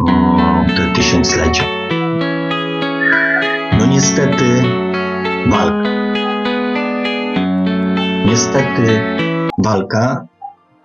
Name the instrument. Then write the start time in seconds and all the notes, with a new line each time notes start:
clean electric guitar
0.08 F#2
0.38 A3
0.69 A4
1.00 F#3
1.29 F#4
1.60 A4
1.91 E3
2.21 C#4
2.51 G#4
2.82 C#4
3.13 E4
3.42 G#4
3.72 F#2
4.03 A3
4.33 A4
4.64 F#3
4.94 C#4
5.25 A4
5.54 G#3
5.85 B3
6.15 G#4
6.45 B3
6.76 D4
7.05 G#4
7.36 F#2
7.67 A3
7.97 A4
8.28 F#3
8.59 C#4
8.89 A3
9.19 E3